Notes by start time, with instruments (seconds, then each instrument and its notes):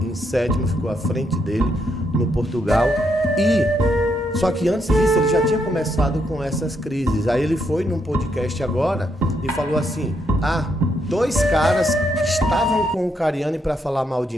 0.09 taiko high
0.22 taiko high
0.36 taiko high
0.49 taiko, taiko low-mid, taiko mid, taiko high, high woodblock
0.63 taiko low-mid, taiko mid
0.78 taiko high
0.91 taiko high
1.04 taiko low-mid, taiko mid, taiko high, high woodblock
1.19 taiko high
1.32 taiko low-mid, taiko mid, taiko high, high woodblock
1.46 taiko high
1.60 taiko, taiko low-mid, taiko mid, taiko high, high woodblock
1.74 taiko low-mid, taiko mid, taiko high
1.87 taiko low-mid, taiko mid, taiko high
2.01 taiko low-mid, taiko mid, taiko high
2.14 taiko low-mid, taiko mid, taiko high, high woodblock
2.28 taiko high
2.42 taiko high
2.56 taiko high
2.69 shakuhachi D5, taiko, taiko low-mid, taiko high, high woodblock
2.76 shakuhachi D#5
2.80 shakuhachi D5, taiko high
2.96 shakuhachi D#5, taiko low-mid, taiko high, high woodblock
3.11 taiko high
3.24 shakuhachi D5, taiko low-mid, taiko high, high woodblock
3.38 taiko low-mid, taiko high
3.52 taiko low-mid, taiko high
3.66 taiko low-mid, taiko high
3.79 shakuhachi A#4, taiko, taiko low-mid, taiko high, high woodblock
3.93 taiko high
4.07 taiko high
4.21 taiko high
4.34 taiko low-mid, taiko high, high woodblock
4.48 taiko high
4.62 taiko high
4.75 taiko high
4.89 shakuhachi A4, taiko, taiko mid, taiko high, high woodblock
5.03 taiko high
5.17 taiko mid, taiko high, high woodblock
5.30 taiko high
5.44 taiko mid, taiko high, high woodblock
5.58 taiko mid, taiko high
5.71 taiko mid, taiko high
5.84 taiko mid, taiko high
5.98 taiko, taiko mid, taiko high, high woodblock
6.12 taiko high
6.25 taiko high
6.39 taiko high
6.53 taiko mid, taiko high, high woodblock
6.66 taiko high
6.79 taiko high
6.93 taiko high
7.06 taiko, taiko low-mid, taiko high, high woodblock
7.20 taiko high
7.34 taiko low-mid, taiko high, high woodblock
7.47 taiko low-mid, taiko high
7.60 taiko low-mid, taiko high, high woodblock
7.74 taiko high
7.87 taiko low-mid, taiko high
8.02 taiko high
8.14 taiko, taiko low-mid, taiko high, high woodblock
8.29 taiko high
8.41 taiko low-mid, taiko high
8.54 taiko low-mid, taiko high
8.68 taiko low-mid, taiko high, high woodblock
8.82 taiko high
8.95 taiko low-mid, taiko high
9.09 taiko high
9.22 taiko, taiko low-mid, taiko mid, taiko high, high woodblock
9.36 taiko high
9.48 taiko rim, taiko high, high woodblock
9.63 taiko high
9.75 taiko low-mid, taiko mid, taiko high, high woodblock
9.89 taiko high
10.02 taiko low-mid, taiko mid, taiko high
10.16 taiko high
10.29 taiko, taiko low-mid, taiko mid, taiko high, high woodblock
10.43 taiko high
10.55 taiko low-mid, taiko mid, taiko high
10.68 taiko low-mid, taiko mid, taiko high
10.81 taiko low-mid, taiko mid, taiko high, high woodblock
10.96 taiko high
11.09 taiko high
11.23 taiko high
11.35 shakuhachi D5, taiko, taiko low-mid, taiko high, high woodblock
11.49 taiko high
11.62 shakuhachi D#5, taiko low-mid, taiko high, high woodblock
11.75 taiko high
11.88 shakuhachi D5, taiko low-mid, taiko high, high woodblock
12.02 taiko low-mid, taiko high
12.15 shakuhachi D#5, taiko low-mid, taiko high
12.21 shakuhachi D5
12.26 shakuhachi D#5, taiko low-mid, taiko high
12.41 shakuhachi A#5, taiko, taiko low-mid, taiko high, high woodblock
12.55 taiko high
12.68 taiko high
12.81 taiko high